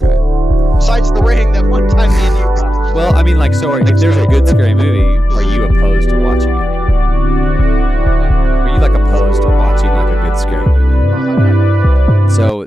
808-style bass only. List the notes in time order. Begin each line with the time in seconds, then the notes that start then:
0.03 D1
0.51 D1
0.74 D1
1.21 G1
1.92 G1
3.10 C2
3.46 G2
3.81 G2
4.29 C2
4.52 G2
4.99 E1
5.47 F#1
5.70 E1
6.29 B1
6.59 E1
6.89 D1
7.59 D1
8.07 D1
8.30 D1
8.77 G1
9.48 G1
10.66 C2
11.02 G2
11.37 G2
11.85 C2
12.08 G2